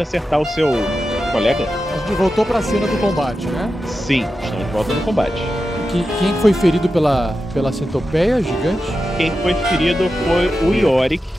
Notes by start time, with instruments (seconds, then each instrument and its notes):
0.44 saxophone section F5
0.73 saxophone section D5
0.87 grand piano D2 D3 A3 C4 F4
1.19 saxophone section F5
1.34 saxophone section D5
1.65 saxophone section C5
2.09 saxophone section C5
2.23 saxophone section A4
2.53 saxophone section A#4
2.63 grand piano F2 D#3 G3 A#3
2.67 grand piano F4, saxophone section C5
3.39 grand piano F3 A#3 C4 F4
3.84 grand piano A#4
3.98 grand piano C5
4.13 grand piano D5
4.28 grand piano D#5
4.42 grand piano A#1
4.86 saxophone section F3 A#3 D4 A4, grand piano A3 A#3 D4
5.19 saxophone section F3 D4 A4 A#4
5.32 grand piano F1
5.76 grand piano A3 A#3 D4
6.07 saxophone section F3 C4 D#4 G#4
6.22 grand piano F2 F3
6.52 saxophone section G#3 C4 D#4 F4
6.67 grand piano F3 G#3 D#4
7.11 grand piano A#1
7.55 grand piano G#3 A#3 C4 D4
8.00 grand piano D#2
8.44 saxophone section F3 A#3 D4 G4, grand piano G3 D4 D#4 F4
8.76 saxophone section F3 A#3 D4 A4
8.87 grand piano A#1 D3, saxophone section G3 D4 F4 A#4
9.31 grand piano G3 D4 D#4 F4, saxophone section A#3 F4 G4 D5
9.62 saxophone section D4 G4 A#4 F5
9.75 grand piano E2, saxophone section A3 D4 F#4 C#5
10.08 saxophone section G3 D4 F#4 B4
10.20 grand piano G3 D4 E4 F#4
10.51 saxophone section G3 C#4 E4 A4
10.63 grand piano A1